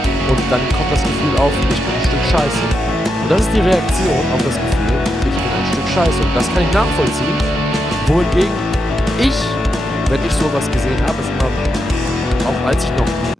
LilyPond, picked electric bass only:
\new Staff \with { instrumentName = "Picked electric bass" } { \clef bass \time 4/4 \key a \major \tempo 4 = 180 fis,,8 fis,,8 fis,,4 fis,,8 fis,,8 fis,,8 fis,,8 | fis,,8 fis,,8 fis,,8 bes,,8 b,,4 bes,,8 bes,,8 | a,,8 a,,8 a,,8 a,,8 a,,8 a,,8 a,,8 e,,8 | e,,8 e,,8 e,,8 e,,8 e,,8 e,,8 e,,8 fis,,8 |
fis,,8 fis,,8 fis,,8 fis,,8 fis,,8 fis,,8 e,4 | d,8 d,8 d,8 d,8 d,8 d,8 d,8 gis,,8 | a,,8 a,,8 a,,8 a,,8 a,,8 a,,8 a,,8 a,,8 | a,,8 a,,8 a,,8 a,,8 a,,8 a,,8 a,,4 |
g,,8 g,,8 g,,8 g,,8 g,,8 g,,8 g,,8 e,,8 | e,,8 e,,8 e,,8 e,,8 e,,8 e,,8 e,,4 | }